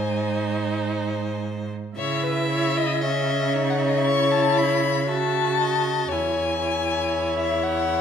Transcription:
0, 0, Header, 1, 5, 480
1, 0, Start_track
1, 0, Key_signature, 4, "minor"
1, 0, Tempo, 1125704
1, 838, Time_signature, 4, 2, 24, 8
1, 839, Tempo, 1056338
1, 1319, Tempo, 1023891
1, 3653, End_track
2, 0, Start_track
2, 0, Title_t, "Violin"
2, 0, Program_c, 0, 40
2, 0, Note_on_c, 0, 80, 93
2, 590, Note_off_c, 0, 80, 0
2, 844, Note_on_c, 0, 73, 88
2, 959, Note_on_c, 0, 71, 83
2, 965, Note_off_c, 0, 73, 0
2, 1079, Note_off_c, 0, 71, 0
2, 1082, Note_on_c, 0, 73, 90
2, 1202, Note_on_c, 0, 75, 94
2, 1209, Note_off_c, 0, 73, 0
2, 1319, Note_off_c, 0, 75, 0
2, 1327, Note_on_c, 0, 76, 90
2, 1636, Note_on_c, 0, 78, 75
2, 1643, Note_off_c, 0, 76, 0
2, 1675, Note_on_c, 0, 76, 72
2, 1682, Note_off_c, 0, 78, 0
2, 1722, Note_on_c, 0, 75, 81
2, 1729, Note_off_c, 0, 76, 0
2, 1765, Note_on_c, 0, 76, 72
2, 1772, Note_off_c, 0, 75, 0
2, 1799, Note_on_c, 0, 85, 93
2, 1806, Note_off_c, 0, 76, 0
2, 1922, Note_on_c, 0, 81, 99
2, 1929, Note_off_c, 0, 85, 0
2, 2046, Note_on_c, 0, 83, 96
2, 2053, Note_off_c, 0, 81, 0
2, 2285, Note_on_c, 0, 81, 100
2, 2292, Note_off_c, 0, 83, 0
2, 2762, Note_on_c, 0, 80, 90
2, 2769, Note_off_c, 0, 81, 0
2, 3357, Note_off_c, 0, 80, 0
2, 3360, Note_on_c, 0, 76, 88
2, 3480, Note_on_c, 0, 78, 96
2, 3487, Note_off_c, 0, 76, 0
2, 3653, Note_off_c, 0, 78, 0
2, 3653, End_track
3, 0, Start_track
3, 0, Title_t, "Violin"
3, 0, Program_c, 1, 40
3, 0, Note_on_c, 1, 72, 72
3, 732, Note_off_c, 1, 72, 0
3, 837, Note_on_c, 1, 76, 89
3, 1313, Note_on_c, 1, 75, 74
3, 1320, Note_off_c, 1, 76, 0
3, 1560, Note_on_c, 1, 73, 88
3, 1567, Note_off_c, 1, 75, 0
3, 2281, Note_on_c, 1, 76, 72
3, 2288, Note_off_c, 1, 73, 0
3, 2520, Note_off_c, 1, 76, 0
3, 2523, Note_on_c, 1, 75, 74
3, 2753, Note_on_c, 1, 73, 80
3, 2760, Note_off_c, 1, 75, 0
3, 2990, Note_off_c, 1, 73, 0
3, 2992, Note_on_c, 1, 73, 73
3, 3653, Note_off_c, 1, 73, 0
3, 3653, End_track
4, 0, Start_track
4, 0, Title_t, "Viola"
4, 0, Program_c, 2, 41
4, 0, Note_on_c, 2, 63, 75
4, 749, Note_off_c, 2, 63, 0
4, 841, Note_on_c, 2, 64, 74
4, 1320, Note_on_c, 2, 61, 72
4, 1327, Note_off_c, 2, 64, 0
4, 1565, Note_on_c, 2, 63, 66
4, 1572, Note_off_c, 2, 61, 0
4, 1807, Note_on_c, 2, 64, 74
4, 1814, Note_off_c, 2, 63, 0
4, 2288, Note_off_c, 2, 64, 0
4, 2290, Note_on_c, 2, 66, 72
4, 2771, Note_on_c, 2, 64, 65
4, 2778, Note_off_c, 2, 66, 0
4, 3653, Note_off_c, 2, 64, 0
4, 3653, End_track
5, 0, Start_track
5, 0, Title_t, "Cello"
5, 0, Program_c, 3, 42
5, 0, Note_on_c, 3, 44, 80
5, 731, Note_off_c, 3, 44, 0
5, 838, Note_on_c, 3, 49, 86
5, 2744, Note_off_c, 3, 49, 0
5, 2763, Note_on_c, 3, 40, 71
5, 3653, Note_off_c, 3, 40, 0
5, 3653, End_track
0, 0, End_of_file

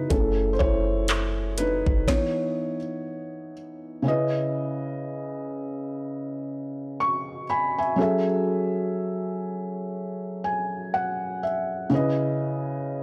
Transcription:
0, 0, Header, 1, 4, 480
1, 0, Start_track
1, 0, Key_signature, 4, "minor"
1, 0, Tempo, 983607
1, 53, Time_signature, 4, 2, 24, 8
1, 6357, End_track
2, 0, Start_track
2, 0, Title_t, "Felt piano"
2, 0, Program_c, 0, 0
2, 0, Control_c, 0, 64, 127
2, 0, Note_on_c, 0, 63, 69
2, 0, Note_on_c, 0, 64, 78
2, 0, Note_on_c, 0, 71, 89
2, 0, Note_on_c, 0, 73, 98
2, 48, Note_on_c, 0, 69, 89
2, 51, Note_on_c, 0, 68, 53
2, 54, Note_on_c, 0, 57, 50
2, 57, Note_off_c, 0, 64, 0
2, 57, Note_on_c, 0, 61, 65
2, 57, Note_on_c, 0, 64, 60
2, 59, Control_c, 0, 64, 0
2, 63, Note_off_c, 0, 63, 0
2, 63, Note_off_c, 0, 71, 0
2, 63, Note_off_c, 0, 73, 0
2, 143, Control_c, 0, 64, 127
2, 247, Note_off_c, 0, 69, 0
2, 252, Note_off_c, 0, 61, 0
2, 259, Note_on_c, 0, 72, 72
2, 289, Note_on_c, 0, 73, 105
2, 291, Note_off_c, 0, 72, 0
2, 292, Note_off_c, 0, 64, 0
2, 300, Note_on_c, 0, 64, 76
2, 757, Note_off_c, 0, 64, 0
2, 772, Note_on_c, 0, 71, 89
2, 781, Note_on_c, 0, 63, 67
2, 785, Note_off_c, 0, 73, 0
2, 993, Note_off_c, 0, 68, 0
2, 994, Note_off_c, 0, 57, 0
2, 1000, Note_off_c, 0, 63, 0
2, 1013, Note_on_c, 0, 73, 88
2, 1015, Note_on_c, 0, 52, 54
2, 1017, Note_on_c, 0, 59, 51
2, 1020, Note_off_c, 0, 71, 0
2, 1020, Control_c, 0, 64, 0
2, 1020, Note_on_c, 0, 63, 62
2, 1022, Note_on_c, 0, 64, 61
2, 1091, Control_c, 0, 64, 127
2, 1348, Note_off_c, 0, 52, 0
2, 1349, Note_off_c, 0, 59, 0
2, 1351, Note_off_c, 0, 63, 0
2, 1714, Note_off_c, 0, 73, 0
2, 1718, Note_off_c, 0, 64, 0
2, 1964, Note_on_c, 0, 49, 78
2, 1971, Note_on_c, 0, 61, 76
2, 1978, Note_on_c, 0, 64, 69
2, 1979, Control_c, 0, 64, 0
2, 1984, Note_on_c, 0, 71, 71
2, 1991, Note_on_c, 0, 75, 90
2, 2077, Control_c, 0, 64, 127
2, 3403, Note_off_c, 0, 75, 0
2, 3417, Note_on_c, 0, 85, 75
2, 3629, Note_off_c, 0, 49, 0
2, 3633, Note_off_c, 0, 61, 0
2, 3636, Note_off_c, 0, 64, 0
2, 3639, Note_off_c, 0, 71, 0
2, 3643, Note_off_c, 0, 85, 0
2, 3658, Note_on_c, 0, 83, 74
2, 3662, Note_on_c, 0, 80, 61
2, 3788, Note_off_c, 0, 83, 0
2, 3790, Note_off_c, 0, 80, 0
2, 3798, Note_on_c, 0, 80, 71
2, 3802, Note_on_c, 0, 76, 55
2, 3885, Note_on_c, 0, 54, 77
2, 3891, Note_on_c, 0, 61, 73
2, 3898, Note_on_c, 0, 68, 74
2, 3900, Control_c, 0, 64, 0
2, 3904, Note_off_c, 0, 76, 0
2, 3905, Note_on_c, 0, 69, 74
2, 3911, Note_on_c, 0, 76, 92
2, 3982, Control_c, 0, 64, 127
2, 4023, Note_off_c, 0, 80, 0
2, 5096, Note_on_c, 0, 80, 76
2, 5318, Note_off_c, 0, 80, 0
2, 5338, Note_on_c, 0, 78, 81
2, 5559, Note_off_c, 0, 78, 0
2, 5571, Note_off_c, 0, 76, 0
2, 5579, Note_on_c, 0, 76, 72
2, 5789, Note_off_c, 0, 54, 0
2, 5793, Note_off_c, 0, 61, 0
2, 5796, Note_off_c, 0, 68, 0
2, 5799, Note_off_c, 0, 76, 0
2, 5800, Note_off_c, 0, 69, 0
2, 5806, Note_on_c, 0, 49, 85
2, 5811, Note_on_c, 0, 61, 75
2, 5818, Note_on_c, 0, 64, 77
2, 5820, Control_c, 0, 64, 0
2, 5826, Note_on_c, 0, 71, 77
2, 5831, Note_on_c, 0, 75, 85
2, 5891, Control_c, 0, 64, 127
2, 6357, Note_off_c, 0, 49, 0
2, 6357, Note_off_c, 0, 61, 0
2, 6357, Note_off_c, 0, 64, 0
2, 6357, Note_off_c, 0, 71, 0
2, 6357, Note_off_c, 0, 75, 0
2, 6357, End_track
3, 0, Start_track
3, 0, Title_t, "808-style bass"
3, 0, Program_c, 1, 38
3, 53, Note_on_c, 1, 30, 105
3, 284, Note_off_c, 1, 30, 0
3, 295, Note_on_c, 1, 30, 104
3, 894, Note_off_c, 1, 30, 0
3, 912, Note_on_c, 1, 30, 93
3, 1009, Note_off_c, 1, 30, 0
3, 6357, End_track
4, 0, Start_track
4, 0, Title_t, "Drums"
4, 51, Note_on_c, 9, 42, 62
4, 52, Note_on_c, 9, 36, 95
4, 100, Note_off_c, 9, 42, 0
4, 101, Note_off_c, 9, 36, 0
4, 294, Note_on_c, 9, 36, 87
4, 343, Note_off_c, 9, 36, 0
4, 528, Note_on_c, 9, 42, 62
4, 535, Note_on_c, 9, 39, 113
4, 576, Note_off_c, 9, 42, 0
4, 584, Note_off_c, 9, 39, 0
4, 769, Note_on_c, 9, 42, 68
4, 818, Note_off_c, 9, 42, 0
4, 910, Note_on_c, 9, 36, 83
4, 959, Note_off_c, 9, 36, 0
4, 1014, Note_on_c, 9, 36, 107
4, 1017, Note_on_c, 9, 38, 89
4, 1062, Note_off_c, 9, 36, 0
4, 1065, Note_off_c, 9, 38, 0
4, 6357, End_track
0, 0, End_of_file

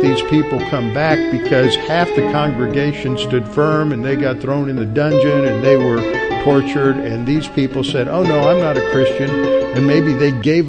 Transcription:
0, 0, Header, 1, 2, 480
1, 0, Start_track
1, 0, Tempo, 520833
1, 53, Time_signature, 4, 2, 24, 8
1, 9605, End_track
2, 0, Start_track
2, 0, Title_t, "Steel-string acoustic guitar"
2, 0, Program_c, 0, 25
2, 48, Note_on_c, 0, 45, 71
2, 51, Note_on_c, 0, 69, 101
2, 502, Note_off_c, 0, 45, 0
2, 528, Note_on_c, 0, 52, 63
2, 534, Note_off_c, 0, 69, 0
2, 548, Note_on_c, 0, 67, 96
2, 982, Note_off_c, 0, 52, 0
2, 1013, Note_off_c, 0, 67, 0
2, 1016, Note_on_c, 0, 64, 94
2, 1017, Note_on_c, 0, 40, 61
2, 1332, Note_off_c, 0, 64, 0
2, 1336, Note_on_c, 0, 67, 92
2, 1468, Note_off_c, 0, 40, 0
2, 1495, Note_off_c, 0, 67, 0
2, 1501, Note_on_c, 0, 69, 94
2, 1513, Note_on_c, 0, 52, 68
2, 1826, Note_off_c, 0, 69, 0
2, 1843, Note_on_c, 0, 68, 85
2, 1956, Note_off_c, 0, 52, 0
2, 1988, Note_on_c, 0, 40, 70
2, 1997, Note_on_c, 0, 52, 49
2, 2003, Note_on_c, 0, 56, 50
2, 2009, Note_on_c, 0, 62, 50
2, 2434, Note_off_c, 0, 40, 0
2, 2470, Note_off_c, 0, 52, 0
2, 2490, Note_on_c, 0, 52, 60
2, 2799, Note_off_c, 0, 56, 0
2, 2824, Note_on_c, 0, 56, 44
2, 2926, Note_off_c, 0, 52, 0
2, 2966, Note_on_c, 0, 47, 57
2, 3275, Note_off_c, 0, 68, 0
2, 3286, Note_on_c, 0, 68, 45
2, 3404, Note_off_c, 0, 47, 0
2, 3426, Note_on_c, 0, 52, 65
2, 3752, Note_off_c, 0, 62, 0
2, 3763, Note_on_c, 0, 62, 46
2, 3874, Note_off_c, 0, 52, 0
2, 3892, Note_off_c, 0, 62, 0
2, 3894, Note_off_c, 0, 68, 0
2, 3903, Note_off_c, 0, 56, 0
2, 3917, Note_on_c, 0, 45, 69
2, 3918, Note_on_c, 0, 64, 50
2, 4360, Note_off_c, 0, 45, 0
2, 4396, Note_on_c, 0, 57, 63
2, 4710, Note_on_c, 0, 72, 84
2, 4839, Note_off_c, 0, 57, 0
2, 4865, Note_on_c, 0, 40, 60
2, 4873, Note_on_c, 0, 61, 48
2, 5027, Note_off_c, 0, 72, 0
2, 5029, Note_off_c, 0, 64, 0
2, 5033, Note_on_c, 0, 67, 76
2, 5188, Note_off_c, 0, 67, 0
2, 5200, Note_on_c, 0, 72, 83
2, 5313, Note_off_c, 0, 40, 0
2, 5338, Note_off_c, 0, 72, 0
2, 5342, Note_on_c, 0, 69, 76
2, 5354, Note_on_c, 0, 57, 66
2, 5499, Note_off_c, 0, 69, 0
2, 5503, Note_on_c, 0, 64, 93
2, 5651, Note_off_c, 0, 64, 0
2, 5655, Note_on_c, 0, 69, 87
2, 5797, Note_off_c, 0, 57, 0
2, 5807, Note_off_c, 0, 69, 0
2, 5810, Note_on_c, 0, 67, 82
2, 5833, Note_on_c, 0, 45, 72
2, 5838, Note_off_c, 0, 61, 0
2, 5976, Note_off_c, 0, 67, 0
2, 5990, Note_on_c, 0, 61, 81
2, 6277, Note_off_c, 0, 45, 0
2, 6311, Note_on_c, 0, 52, 62
2, 6755, Note_off_c, 0, 52, 0
2, 6773, Note_on_c, 0, 40, 64
2, 6779, Note_on_c, 0, 55, 49
2, 6945, Note_off_c, 0, 61, 0
2, 7103, Note_on_c, 0, 61, 47
2, 7226, Note_off_c, 0, 40, 0
2, 7262, Note_on_c, 0, 52, 69
2, 7580, Note_off_c, 0, 55, 0
2, 7583, Note_on_c, 0, 55, 46
2, 7598, Note_on_c, 0, 69, 100
2, 7709, Note_off_c, 0, 52, 0
2, 7730, Note_on_c, 0, 45, 78
2, 7748, Note_off_c, 0, 69, 0
2, 7761, Note_on_c, 0, 72, 94
2, 7789, Note_off_c, 0, 61, 0
2, 7910, Note_off_c, 0, 72, 0
2, 7915, Note_on_c, 0, 69, 82
2, 8055, Note_off_c, 0, 69, 0
2, 8066, Note_on_c, 0, 69, 98
2, 8182, Note_off_c, 0, 45, 0
2, 8221, Note_off_c, 0, 69, 0
2, 8221, Note_on_c, 0, 72, 86
2, 8224, Note_on_c, 0, 57, 64
2, 8379, Note_off_c, 0, 72, 0
2, 8387, Note_on_c, 0, 69, 81
2, 8533, Note_off_c, 0, 69, 0
2, 8544, Note_on_c, 0, 69, 88
2, 8546, Note_off_c, 0, 55, 0
2, 8550, Note_on_c, 0, 61, 48
2, 8668, Note_off_c, 0, 57, 0
2, 8689, Note_on_c, 0, 40, 65
2, 8696, Note_on_c, 0, 72, 88
2, 8699, Note_off_c, 0, 69, 0
2, 8853, Note_off_c, 0, 72, 0
2, 8857, Note_on_c, 0, 69, 86
2, 8981, Note_off_c, 0, 69, 0
2, 8992, Note_on_c, 0, 69, 97
2, 8998, Note_off_c, 0, 61, 0
2, 9009, Note_on_c, 0, 61, 49
2, 9140, Note_off_c, 0, 40, 0
2, 9172, Note_on_c, 0, 57, 63
2, 9481, Note_off_c, 0, 69, 0
2, 9605, Note_off_c, 0, 57, 0
2, 9605, Note_off_c, 0, 61, 0
2, 9605, End_track
0, 0, End_of_file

